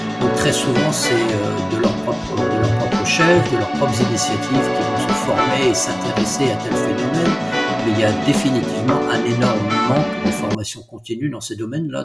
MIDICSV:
0, 0, Header, 1, 7, 480
1, 0, Start_track
1, 0, Key_signature, 2, "minor"
1, 0, Tempo, 541516
1, 191, Time_signature, 4, 2, 24, 8
1, 9349, End_track
2, 0, Start_track
2, 0, Title_t, "String section"
2, 0, Program_c, 0, 48
2, 0, Note_on_c, 0, 57, 73
2, 0, Note_on_c, 0, 66, 73
2, 0, Note_on_c, 0, 73, 90
2, 2072, Note_off_c, 0, 57, 0
2, 2072, Note_off_c, 0, 73, 0
2, 2075, Note_off_c, 0, 66, 0
2, 2103, Note_on_c, 0, 73, 81
2, 2103, Note_on_c, 0, 78, 89
2, 2108, Note_on_c, 0, 62, 86
2, 5913, Note_off_c, 0, 73, 0
2, 5913, Note_off_c, 0, 78, 0
2, 5916, Note_off_c, 0, 62, 0
2, 5955, Note_on_c, 0, 61, 79
2, 5956, Note_on_c, 0, 71, 78
2, 5958, Note_on_c, 0, 76, 84
2, 7838, Note_off_c, 0, 61, 0
2, 7838, Note_off_c, 0, 71, 0
2, 7839, Note_off_c, 0, 76, 0
2, 7868, Note_on_c, 0, 66, 75
2, 7870, Note_on_c, 0, 57, 71
2, 7872, Note_on_c, 0, 74, 86
2, 9349, Note_off_c, 0, 57, 0
2, 9349, Note_off_c, 0, 66, 0
2, 9349, Note_off_c, 0, 74, 0
2, 9349, End_track
3, 0, Start_track
3, 0, Title_t, "Grand piano"
3, 0, Program_c, 1, 0
3, 0, Control_c, 1, 64, 127
3, 0, Note_on_c, 1, 59, 77
3, 0, Note_on_c, 1, 62, 79
3, 0, Note_on_c, 1, 66, 79
3, 0, Note_on_c, 1, 69, 78
3, 0, Note_on_c, 1, 73, 90
3, 148, Note_off_c, 1, 59, 0
3, 152, Note_off_c, 1, 62, 0
3, 155, Note_off_c, 1, 66, 0
3, 159, Note_off_c, 1, 69, 0
3, 162, Note_off_c, 1, 73, 0
3, 178, Note_on_c, 1, 59, 84
3, 183, Note_on_c, 1, 62, 75
3, 188, Note_on_c, 1, 66, 78
3, 196, Note_on_c, 1, 69, 83
3, 200, Note_on_c, 1, 73, 89
3, 2070, Note_off_c, 1, 59, 0
3, 2072, Note_off_c, 1, 62, 0
3, 2075, Note_off_c, 1, 66, 0
3, 2079, Note_off_c, 1, 69, 0
3, 2081, Note_off_c, 1, 73, 0
3, 2101, Note_on_c, 1, 59, 78
3, 2110, Note_on_c, 1, 62, 73
3, 2112, Note_on_c, 1, 66, 76
3, 2120, Note_on_c, 1, 69, 71
3, 2122, Control_c, 1, 64, 0
3, 2129, Note_on_c, 1, 73, 92
3, 2278, Control_c, 1, 64, 127
3, 3992, Note_off_c, 1, 59, 0
3, 3996, Note_off_c, 1, 62, 0
3, 3997, Note_off_c, 1, 66, 0
3, 4002, Note_off_c, 1, 69, 0
3, 4006, Note_off_c, 1, 73, 0
3, 4016, Note_on_c, 1, 59, 85
3, 4020, Note_on_c, 1, 62, 76
3, 4032, Note_on_c, 1, 66, 73
3, 4038, Note_on_c, 1, 69, 75
3, 4045, Note_on_c, 1, 73, 98
3, 5910, Note_off_c, 1, 59, 0
3, 5912, Note_off_c, 1, 62, 0
3, 5917, Note_off_c, 1, 66, 0
3, 5920, Note_off_c, 1, 69, 0
3, 5924, Note_off_c, 1, 73, 0
3, 5937, Note_on_c, 1, 59, 83
3, 5943, Note_on_c, 1, 62, 80
3, 5953, Note_on_c, 1, 66, 69
3, 5954, Note_on_c, 1, 69, 67
3, 5964, Control_c, 1, 64, 0
3, 5964, Note_on_c, 1, 73, 92
3, 6116, Control_c, 1, 64, 127
3, 7590, Note_off_c, 1, 59, 0
3, 7593, Note_off_c, 1, 62, 0
3, 7598, Note_off_c, 1, 66, 0
3, 7599, Note_off_c, 1, 69, 0
3, 7604, Note_off_c, 1, 73, 0
3, 7627, Note_on_c, 1, 59, 53
3, 7630, Note_on_c, 1, 62, 48
3, 7631, Note_on_c, 1, 66, 52
3, 7638, Note_on_c, 1, 73, 63
3, 7641, Note_on_c, 1, 69, 48
3, 7856, Note_off_c, 1, 59, 0
3, 7861, Note_off_c, 1, 62, 0
3, 7869, Note_on_c, 1, 59, 84
3, 7870, Note_off_c, 1, 66, 0
3, 7872, Note_off_c, 1, 69, 0
3, 7875, Note_off_c, 1, 73, 0
3, 7875, Note_on_c, 1, 62, 82
3, 7883, Note_on_c, 1, 66, 75
3, 7885, Control_c, 1, 64, 0
3, 7885, Note_on_c, 1, 69, 75
3, 7889, Note_on_c, 1, 74, 88
3, 8045, Control_c, 1, 64, 127
3, 9349, Note_off_c, 1, 59, 0
3, 9349, Note_off_c, 1, 62, 0
3, 9349, Note_off_c, 1, 66, 0
3, 9349, Note_off_c, 1, 69, 0
3, 9349, Note_off_c, 1, 74, 0
3, 9349, End_track
4, 0, Start_track
4, 0, Title_t, "Horn section"
4, 0, Program_c, 2, 61
4, 674, Note_on_c, 2, 62, 84
4, 674, Note_on_c, 2, 66, 79
4, 676, Note_on_c, 2, 71, 100
4, 754, Note_off_c, 2, 62, 0
4, 754, Note_off_c, 2, 66, 0
4, 756, Note_off_c, 2, 71, 0
4, 908, Note_on_c, 2, 62, 102
4, 910, Note_on_c, 2, 66, 99
4, 910, Note_on_c, 2, 71, 111
4, 1114, Note_off_c, 2, 62, 0
4, 1114, Note_off_c, 2, 66, 0
4, 1115, Note_off_c, 2, 71, 0
4, 2590, Note_on_c, 2, 66, 79
4, 2591, Note_on_c, 2, 62, 75
4, 2592, Note_on_c, 2, 69, 84
4, 2672, Note_off_c, 2, 66, 0
4, 2673, Note_off_c, 2, 62, 0
4, 2673, Note_off_c, 2, 69, 0
4, 2831, Note_on_c, 2, 66, 92
4, 2832, Note_on_c, 2, 62, 103
4, 2833, Note_on_c, 2, 69, 102
4, 2984, Note_off_c, 2, 66, 0
4, 2985, Note_off_c, 2, 62, 0
4, 2986, Note_off_c, 2, 69, 0
4, 4516, Note_on_c, 2, 66, 81
4, 4517, Note_on_c, 2, 62, 82
4, 4518, Note_on_c, 2, 69, 91
4, 4596, Note_off_c, 2, 66, 0
4, 4597, Note_off_c, 2, 62, 0
4, 4597, Note_off_c, 2, 69, 0
4, 4756, Note_on_c, 2, 62, 106
4, 4758, Note_on_c, 2, 66, 101
4, 4758, Note_on_c, 2, 69, 106
4, 4908, Note_off_c, 2, 62, 0
4, 4910, Note_off_c, 2, 66, 0
4, 4910, Note_off_c, 2, 69, 0
4, 6427, Note_on_c, 2, 66, 83
4, 6427, Note_on_c, 2, 69, 91
4, 6428, Note_on_c, 2, 62, 80
4, 6510, Note_off_c, 2, 66, 0
4, 6510, Note_off_c, 2, 69, 0
4, 6511, Note_off_c, 2, 62, 0
4, 6666, Note_on_c, 2, 62, 97
4, 6666, Note_on_c, 2, 71, 106
4, 6667, Note_on_c, 2, 66, 94
4, 6821, Note_off_c, 2, 62, 0
4, 6821, Note_off_c, 2, 71, 0
4, 6822, Note_off_c, 2, 66, 0
4, 8351, Note_on_c, 2, 62, 79
4, 8351, Note_on_c, 2, 69, 94
4, 8352, Note_on_c, 2, 66, 84
4, 8432, Note_off_c, 2, 62, 0
4, 8432, Note_off_c, 2, 69, 0
4, 8433, Note_off_c, 2, 66, 0
4, 8592, Note_on_c, 2, 62, 104
4, 8592, Note_on_c, 2, 69, 116
4, 8593, Note_on_c, 2, 66, 93
4, 8744, Note_off_c, 2, 62, 0
4, 8744, Note_off_c, 2, 69, 0
4, 8745, Note_off_c, 2, 66, 0
4, 9349, End_track
5, 0, Start_track
5, 0, Title_t, "String section"
5, 0, Program_c, 3, 48
5, 0, Note_on_c, 3, 50, 78
5, 0, Note_on_c, 3, 55, 74
5, 0, Note_on_c, 3, 57, 69
5, 0, Note_on_c, 3, 59, 73
5, 0, Note_on_c, 3, 66, 93
5, 173, Note_off_c, 3, 66, 0
5, 194, Note_on_c, 3, 64, 86
5, 2075, Note_off_c, 3, 55, 0
5, 2076, Note_off_c, 3, 50, 0
5, 2083, Note_off_c, 3, 59, 0
5, 2094, Note_off_c, 3, 64, 0
5, 2105, Note_on_c, 3, 59, 74
5, 2106, Note_on_c, 3, 50, 80
5, 2108, Note_on_c, 3, 66, 94
5, 2108, Note_on_c, 3, 73, 75
5, 4012, Note_off_c, 3, 66, 0
5, 4022, Note_on_c, 3, 64, 96
5, 5915, Note_off_c, 3, 50, 0
5, 5916, Note_off_c, 3, 73, 0
5, 5921, Note_off_c, 3, 57, 0
5, 5929, Note_off_c, 3, 64, 0
5, 5941, Note_on_c, 3, 50, 87
5, 5946, Note_on_c, 3, 55, 82
5, 5950, Note_on_c, 3, 66, 92
5, 5951, Note_on_c, 3, 57, 74
5, 7847, Note_off_c, 3, 50, 0
5, 7849, Note_off_c, 3, 55, 0
5, 7851, Note_off_c, 3, 66, 0
5, 7852, Note_off_c, 3, 57, 0
5, 7873, Note_on_c, 3, 50, 80
5, 7877, Note_on_c, 3, 62, 94
5, 7878, Note_on_c, 3, 54, 67
5, 7880, Note_on_c, 3, 57, 74
5, 9349, Note_off_c, 3, 50, 0
5, 9349, Note_off_c, 3, 54, 0
5, 9349, Note_off_c, 3, 57, 0
5, 9349, Note_off_c, 3, 59, 0
5, 9349, Note_off_c, 3, 62, 0
5, 9349, End_track
6, 0, Start_track
6, 0, Title_t, "Fingered electric bass"
6, 0, Program_c, 4, 33
6, 0, Note_on_c, 4, 33, 107
6, 130, Note_off_c, 4, 33, 0
6, 192, Note_on_c, 4, 35, 110
6, 368, Note_off_c, 4, 35, 0
6, 563, Note_on_c, 4, 35, 99
6, 645, Note_off_c, 4, 35, 0
6, 807, Note_on_c, 4, 35, 96
6, 886, Note_off_c, 4, 35, 0
6, 1042, Note_on_c, 4, 35, 104
6, 1124, Note_off_c, 4, 35, 0
6, 1395, Note_on_c, 4, 42, 101
6, 1570, Note_off_c, 4, 42, 0
6, 1628, Note_on_c, 4, 38, 86
6, 1806, Note_off_c, 4, 38, 0
6, 1880, Note_on_c, 4, 33, 90
6, 2053, Note_off_c, 4, 33, 0
6, 2105, Note_on_c, 4, 35, 110
6, 2284, Note_off_c, 4, 35, 0
6, 2481, Note_on_c, 4, 35, 97
6, 2563, Note_off_c, 4, 35, 0
6, 2722, Note_on_c, 4, 33, 103
6, 2804, Note_off_c, 4, 33, 0
6, 2958, Note_on_c, 4, 35, 91
6, 3041, Note_off_c, 4, 35, 0
6, 3309, Note_on_c, 4, 38, 108
6, 3487, Note_off_c, 4, 38, 0
6, 3795, Note_on_c, 4, 33, 101
6, 3971, Note_off_c, 4, 33, 0
6, 4030, Note_on_c, 4, 35, 115
6, 4208, Note_off_c, 4, 35, 0
6, 4399, Note_on_c, 4, 35, 104
6, 4482, Note_off_c, 4, 35, 0
6, 4639, Note_on_c, 4, 35, 112
6, 4722, Note_off_c, 4, 35, 0
6, 4878, Note_on_c, 4, 35, 114
6, 4962, Note_off_c, 4, 35, 0
6, 5229, Note_on_c, 4, 42, 105
6, 5407, Note_off_c, 4, 42, 0
6, 5469, Note_on_c, 4, 38, 97
6, 5647, Note_off_c, 4, 38, 0
6, 5705, Note_on_c, 4, 33, 104
6, 5884, Note_off_c, 4, 33, 0
6, 5953, Note_on_c, 4, 35, 102
6, 6130, Note_off_c, 4, 35, 0
6, 6316, Note_on_c, 4, 35, 108
6, 6401, Note_off_c, 4, 35, 0
6, 6565, Note_on_c, 4, 33, 114
6, 6646, Note_off_c, 4, 33, 0
6, 6805, Note_on_c, 4, 35, 93
6, 6886, Note_off_c, 4, 35, 0
6, 7155, Note_on_c, 4, 38, 97
6, 7331, Note_off_c, 4, 38, 0
6, 7631, Note_on_c, 4, 33, 108
6, 7877, Note_off_c, 4, 33, 0
6, 7877, Note_on_c, 4, 35, 107
6, 8052, Note_off_c, 4, 35, 0
6, 8239, Note_on_c, 4, 35, 86
6, 8322, Note_off_c, 4, 35, 0
6, 8482, Note_on_c, 4, 35, 99
6, 8563, Note_off_c, 4, 35, 0
6, 8726, Note_on_c, 4, 35, 89
6, 8806, Note_off_c, 4, 35, 0
6, 8834, Note_on_c, 4, 42, 101
6, 8926, Note_off_c, 4, 42, 0
6, 9077, Note_on_c, 4, 38, 104
6, 9168, Note_off_c, 4, 38, 0
6, 9201, Note_on_c, 4, 38, 77
6, 9283, Note_off_c, 4, 38, 0
6, 9349, End_track
7, 0, Start_track
7, 0, Title_t, "Drums"
7, 82, Note_on_c, 9, 42, 47
7, 171, Note_off_c, 9, 42, 0
7, 180, Note_on_c, 9, 64, 89
7, 186, Note_on_c, 9, 42, 67
7, 189, Note_on_c, 9, 36, 97
7, 269, Note_off_c, 9, 64, 0
7, 275, Note_off_c, 9, 42, 0
7, 277, Note_off_c, 9, 36, 0
7, 302, Note_on_c, 9, 42, 47
7, 391, Note_off_c, 9, 42, 0
7, 421, Note_on_c, 9, 42, 65
7, 430, Note_on_c, 9, 63, 91
7, 510, Note_off_c, 9, 42, 0
7, 519, Note_off_c, 9, 63, 0
7, 558, Note_on_c, 9, 42, 62
7, 646, Note_off_c, 9, 42, 0
7, 666, Note_on_c, 9, 54, 91
7, 669, Note_on_c, 9, 36, 127
7, 669, Note_on_c, 9, 62, 39
7, 676, Note_on_c, 9, 38, 121
7, 755, Note_off_c, 9, 54, 0
7, 757, Note_off_c, 9, 36, 0
7, 758, Note_off_c, 9, 62, 0
7, 764, Note_off_c, 9, 38, 0
7, 786, Note_on_c, 9, 62, 31
7, 786, Note_on_c, 9, 63, 63
7, 788, Note_on_c, 9, 42, 59
7, 875, Note_off_c, 9, 62, 0
7, 875, Note_off_c, 9, 63, 0
7, 876, Note_off_c, 9, 42, 0
7, 908, Note_on_c, 9, 46, 69
7, 913, Note_on_c, 9, 64, 73
7, 997, Note_off_c, 9, 46, 0
7, 1002, Note_off_c, 9, 64, 0
7, 1041, Note_on_c, 9, 42, 59
7, 1130, Note_off_c, 9, 42, 0
7, 1140, Note_on_c, 9, 42, 87
7, 1145, Note_on_c, 9, 36, 118
7, 1154, Note_on_c, 9, 62, 41
7, 1228, Note_off_c, 9, 42, 0
7, 1234, Note_off_c, 9, 36, 0
7, 1242, Note_off_c, 9, 62, 0
7, 1271, Note_on_c, 9, 42, 50
7, 1282, Note_on_c, 9, 62, 34
7, 1359, Note_off_c, 9, 42, 0
7, 1370, Note_off_c, 9, 62, 0
7, 1393, Note_on_c, 9, 42, 56
7, 1481, Note_off_c, 9, 42, 0
7, 1511, Note_on_c, 9, 42, 56
7, 1514, Note_on_c, 9, 63, 78
7, 1600, Note_off_c, 9, 42, 0
7, 1602, Note_off_c, 9, 63, 0
7, 1626, Note_on_c, 9, 54, 99
7, 1627, Note_on_c, 9, 36, 127
7, 1628, Note_on_c, 9, 38, 123
7, 1715, Note_off_c, 9, 36, 0
7, 1715, Note_off_c, 9, 54, 0
7, 1717, Note_off_c, 9, 38, 0
7, 1749, Note_on_c, 9, 42, 45
7, 1752, Note_on_c, 9, 62, 33
7, 1752, Note_on_c, 9, 63, 56
7, 1838, Note_off_c, 9, 42, 0
7, 1841, Note_off_c, 9, 62, 0
7, 1841, Note_off_c, 9, 63, 0
7, 1863, Note_on_c, 9, 64, 81
7, 1875, Note_on_c, 9, 46, 74
7, 1952, Note_off_c, 9, 64, 0
7, 1964, Note_off_c, 9, 46, 0
7, 1995, Note_on_c, 9, 42, 49
7, 2083, Note_off_c, 9, 42, 0
7, 2101, Note_on_c, 9, 42, 70
7, 2101, Note_on_c, 9, 64, 86
7, 2105, Note_on_c, 9, 36, 90
7, 2189, Note_off_c, 9, 42, 0
7, 2190, Note_off_c, 9, 64, 0
7, 2194, Note_off_c, 9, 36, 0
7, 2221, Note_on_c, 9, 42, 37
7, 2227, Note_on_c, 9, 62, 39
7, 2310, Note_off_c, 9, 42, 0
7, 2315, Note_off_c, 9, 62, 0
7, 2335, Note_on_c, 9, 42, 68
7, 2347, Note_on_c, 9, 63, 96
7, 2424, Note_off_c, 9, 42, 0
7, 2436, Note_off_c, 9, 63, 0
7, 2479, Note_on_c, 9, 42, 56
7, 2568, Note_off_c, 9, 42, 0
7, 2587, Note_on_c, 9, 36, 127
7, 2591, Note_on_c, 9, 54, 94
7, 2593, Note_on_c, 9, 38, 127
7, 2676, Note_off_c, 9, 36, 0
7, 2680, Note_off_c, 9, 54, 0
7, 2681, Note_off_c, 9, 38, 0
7, 2707, Note_on_c, 9, 63, 74
7, 2710, Note_on_c, 9, 42, 54
7, 2796, Note_off_c, 9, 63, 0
7, 2798, Note_off_c, 9, 42, 0
7, 2826, Note_on_c, 9, 64, 74
7, 2827, Note_on_c, 9, 46, 70
7, 2914, Note_off_c, 9, 64, 0
7, 2915, Note_off_c, 9, 46, 0
7, 2958, Note_on_c, 9, 42, 59
7, 3047, Note_off_c, 9, 42, 0
7, 3061, Note_on_c, 9, 42, 88
7, 3065, Note_on_c, 9, 36, 125
7, 3150, Note_off_c, 9, 42, 0
7, 3154, Note_off_c, 9, 36, 0
7, 3197, Note_on_c, 9, 42, 54
7, 3286, Note_off_c, 9, 42, 0
7, 3321, Note_on_c, 9, 42, 55
7, 3409, Note_off_c, 9, 42, 0
7, 3432, Note_on_c, 9, 63, 77
7, 3440, Note_on_c, 9, 42, 54
7, 3520, Note_off_c, 9, 63, 0
7, 3528, Note_off_c, 9, 42, 0
7, 3546, Note_on_c, 9, 54, 115
7, 3547, Note_on_c, 9, 36, 127
7, 3553, Note_on_c, 9, 38, 127
7, 3635, Note_off_c, 9, 54, 0
7, 3636, Note_off_c, 9, 36, 0
7, 3642, Note_off_c, 9, 38, 0
7, 3673, Note_on_c, 9, 42, 44
7, 3675, Note_on_c, 9, 62, 37
7, 3675, Note_on_c, 9, 63, 62
7, 3762, Note_off_c, 9, 42, 0
7, 3764, Note_off_c, 9, 62, 0
7, 3764, Note_off_c, 9, 63, 0
7, 3790, Note_on_c, 9, 64, 79
7, 3798, Note_on_c, 9, 42, 72
7, 3878, Note_off_c, 9, 64, 0
7, 3887, Note_off_c, 9, 42, 0
7, 3921, Note_on_c, 9, 42, 53
7, 4009, Note_off_c, 9, 42, 0
7, 4021, Note_on_c, 9, 64, 88
7, 4028, Note_on_c, 9, 42, 71
7, 4029, Note_on_c, 9, 36, 105
7, 4110, Note_off_c, 9, 64, 0
7, 4117, Note_off_c, 9, 42, 0
7, 4118, Note_off_c, 9, 36, 0
7, 4146, Note_on_c, 9, 42, 40
7, 4151, Note_on_c, 9, 62, 39
7, 4235, Note_off_c, 9, 42, 0
7, 4239, Note_off_c, 9, 62, 0
7, 4264, Note_on_c, 9, 42, 69
7, 4275, Note_on_c, 9, 63, 99
7, 4352, Note_off_c, 9, 42, 0
7, 4364, Note_off_c, 9, 63, 0
7, 4400, Note_on_c, 9, 42, 57
7, 4489, Note_off_c, 9, 42, 0
7, 4508, Note_on_c, 9, 54, 92
7, 4510, Note_on_c, 9, 36, 127
7, 4516, Note_on_c, 9, 38, 127
7, 4596, Note_off_c, 9, 54, 0
7, 4599, Note_off_c, 9, 36, 0
7, 4604, Note_off_c, 9, 38, 0
7, 4627, Note_on_c, 9, 62, 30
7, 4627, Note_on_c, 9, 63, 68
7, 4638, Note_on_c, 9, 42, 53
7, 4715, Note_off_c, 9, 62, 0
7, 4715, Note_off_c, 9, 63, 0
7, 4726, Note_off_c, 9, 42, 0
7, 4747, Note_on_c, 9, 64, 78
7, 4755, Note_on_c, 9, 46, 67
7, 4835, Note_off_c, 9, 64, 0
7, 4844, Note_off_c, 9, 46, 0
7, 4879, Note_on_c, 9, 38, 40
7, 4880, Note_on_c, 9, 42, 58
7, 4968, Note_off_c, 9, 38, 0
7, 4968, Note_off_c, 9, 42, 0
7, 4982, Note_on_c, 9, 42, 81
7, 4985, Note_on_c, 9, 36, 110
7, 4992, Note_on_c, 9, 62, 42
7, 5070, Note_off_c, 9, 42, 0
7, 5074, Note_off_c, 9, 36, 0
7, 5080, Note_off_c, 9, 62, 0
7, 5113, Note_on_c, 9, 42, 51
7, 5201, Note_off_c, 9, 42, 0
7, 5234, Note_on_c, 9, 42, 59
7, 5322, Note_off_c, 9, 42, 0
7, 5356, Note_on_c, 9, 42, 61
7, 5360, Note_on_c, 9, 63, 82
7, 5444, Note_off_c, 9, 42, 0
7, 5448, Note_off_c, 9, 63, 0
7, 5462, Note_on_c, 9, 54, 95
7, 5468, Note_on_c, 9, 36, 127
7, 5475, Note_on_c, 9, 38, 120
7, 5550, Note_off_c, 9, 54, 0
7, 5556, Note_off_c, 9, 36, 0
7, 5564, Note_off_c, 9, 38, 0
7, 5598, Note_on_c, 9, 42, 42
7, 5598, Note_on_c, 9, 63, 58
7, 5686, Note_off_c, 9, 42, 0
7, 5687, Note_off_c, 9, 63, 0
7, 5710, Note_on_c, 9, 64, 83
7, 5722, Note_on_c, 9, 42, 67
7, 5799, Note_off_c, 9, 64, 0
7, 5811, Note_off_c, 9, 42, 0
7, 5847, Note_on_c, 9, 42, 55
7, 5935, Note_off_c, 9, 42, 0
7, 5946, Note_on_c, 9, 62, 39
7, 5946, Note_on_c, 9, 64, 96
7, 5951, Note_on_c, 9, 36, 106
7, 5954, Note_on_c, 9, 42, 76
7, 6035, Note_off_c, 9, 62, 0
7, 6035, Note_off_c, 9, 64, 0
7, 6039, Note_off_c, 9, 36, 0
7, 6042, Note_off_c, 9, 42, 0
7, 6073, Note_on_c, 9, 42, 37
7, 6161, Note_off_c, 9, 42, 0
7, 6186, Note_on_c, 9, 42, 67
7, 6192, Note_on_c, 9, 63, 86
7, 6274, Note_off_c, 9, 42, 0
7, 6280, Note_off_c, 9, 63, 0
7, 6326, Note_on_c, 9, 42, 61
7, 6415, Note_off_c, 9, 42, 0
7, 6428, Note_on_c, 9, 54, 99
7, 6431, Note_on_c, 9, 36, 127
7, 6441, Note_on_c, 9, 38, 127
7, 6517, Note_off_c, 9, 54, 0
7, 6520, Note_off_c, 9, 36, 0
7, 6529, Note_off_c, 9, 38, 0
7, 6551, Note_on_c, 9, 63, 65
7, 6559, Note_on_c, 9, 42, 59
7, 6639, Note_off_c, 9, 63, 0
7, 6648, Note_off_c, 9, 42, 0
7, 6668, Note_on_c, 9, 64, 84
7, 6677, Note_on_c, 9, 46, 71
7, 6756, Note_off_c, 9, 64, 0
7, 6766, Note_off_c, 9, 46, 0
7, 6805, Note_on_c, 9, 38, 38
7, 6805, Note_on_c, 9, 42, 56
7, 6893, Note_off_c, 9, 38, 0
7, 6894, Note_off_c, 9, 42, 0
7, 6908, Note_on_c, 9, 36, 116
7, 6909, Note_on_c, 9, 42, 76
7, 6911, Note_on_c, 9, 62, 40
7, 6996, Note_off_c, 9, 36, 0
7, 6998, Note_off_c, 9, 42, 0
7, 6999, Note_off_c, 9, 62, 0
7, 7045, Note_on_c, 9, 42, 55
7, 7134, Note_off_c, 9, 42, 0
7, 7160, Note_on_c, 9, 42, 67
7, 7249, Note_off_c, 9, 42, 0
7, 7269, Note_on_c, 9, 63, 83
7, 7285, Note_on_c, 9, 42, 51
7, 7357, Note_off_c, 9, 63, 0
7, 7373, Note_off_c, 9, 42, 0
7, 7383, Note_on_c, 9, 62, 36
7, 7385, Note_on_c, 9, 54, 115
7, 7392, Note_on_c, 9, 36, 122
7, 7403, Note_on_c, 9, 38, 127
7, 7471, Note_off_c, 9, 62, 0
7, 7474, Note_off_c, 9, 54, 0
7, 7481, Note_off_c, 9, 36, 0
7, 7492, Note_off_c, 9, 38, 0
7, 7511, Note_on_c, 9, 62, 36
7, 7511, Note_on_c, 9, 63, 53
7, 7522, Note_on_c, 9, 42, 50
7, 7600, Note_off_c, 9, 62, 0
7, 7600, Note_off_c, 9, 63, 0
7, 7610, Note_off_c, 9, 42, 0
7, 7624, Note_on_c, 9, 64, 78
7, 7647, Note_on_c, 9, 42, 67
7, 7713, Note_off_c, 9, 64, 0
7, 7736, Note_off_c, 9, 42, 0
7, 7765, Note_on_c, 9, 42, 49
7, 7854, Note_off_c, 9, 42, 0
7, 7861, Note_on_c, 9, 62, 44
7, 7861, Note_on_c, 9, 64, 93
7, 7871, Note_on_c, 9, 42, 75
7, 7872, Note_on_c, 9, 36, 96
7, 7950, Note_off_c, 9, 62, 0
7, 7950, Note_off_c, 9, 64, 0
7, 7960, Note_off_c, 9, 42, 0
7, 7961, Note_off_c, 9, 36, 0
7, 7983, Note_on_c, 9, 62, 40
7, 7991, Note_on_c, 9, 42, 46
7, 8072, Note_off_c, 9, 62, 0
7, 8080, Note_off_c, 9, 42, 0
7, 8106, Note_on_c, 9, 63, 91
7, 8110, Note_on_c, 9, 42, 73
7, 8194, Note_off_c, 9, 63, 0
7, 8198, Note_off_c, 9, 42, 0
7, 8247, Note_on_c, 9, 42, 59
7, 8336, Note_off_c, 9, 42, 0
7, 8350, Note_on_c, 9, 54, 96
7, 8352, Note_on_c, 9, 62, 40
7, 8353, Note_on_c, 9, 36, 120
7, 8362, Note_on_c, 9, 38, 127
7, 8439, Note_off_c, 9, 54, 0
7, 8441, Note_off_c, 9, 62, 0
7, 8442, Note_off_c, 9, 36, 0
7, 8450, Note_off_c, 9, 38, 0
7, 8467, Note_on_c, 9, 62, 31
7, 8467, Note_on_c, 9, 63, 63
7, 8473, Note_on_c, 9, 42, 52
7, 8556, Note_off_c, 9, 62, 0
7, 8556, Note_off_c, 9, 63, 0
7, 8562, Note_off_c, 9, 42, 0
7, 8596, Note_on_c, 9, 46, 66
7, 8596, Note_on_c, 9, 64, 85
7, 8684, Note_off_c, 9, 46, 0
7, 8684, Note_off_c, 9, 64, 0
7, 8726, Note_on_c, 9, 42, 56
7, 8815, Note_off_c, 9, 42, 0
7, 8832, Note_on_c, 9, 36, 126
7, 8837, Note_on_c, 9, 62, 39
7, 8844, Note_on_c, 9, 38, 60
7, 8921, Note_off_c, 9, 36, 0
7, 8925, Note_off_c, 9, 62, 0
7, 8933, Note_off_c, 9, 38, 0
7, 9082, Note_on_c, 9, 38, 80
7, 9171, Note_off_c, 9, 38, 0
7, 9204, Note_on_c, 9, 63, 80
7, 9292, Note_off_c, 9, 63, 0
7, 9310, Note_on_c, 9, 54, 95
7, 9314, Note_on_c, 9, 36, 127
7, 9319, Note_on_c, 9, 38, 105
7, 9349, Note_off_c, 9, 36, 0
7, 9349, Note_off_c, 9, 38, 0
7, 9349, Note_off_c, 9, 54, 0
7, 9349, End_track
0, 0, End_of_file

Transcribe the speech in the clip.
Donc très souvent, c'est de leur propre de leur propre chef, de leurs propres initiatives qui vont se former et s'intéresser à tel phénomène mais il y a définitivement un énorme manque de formation continue dans ces domaines-là.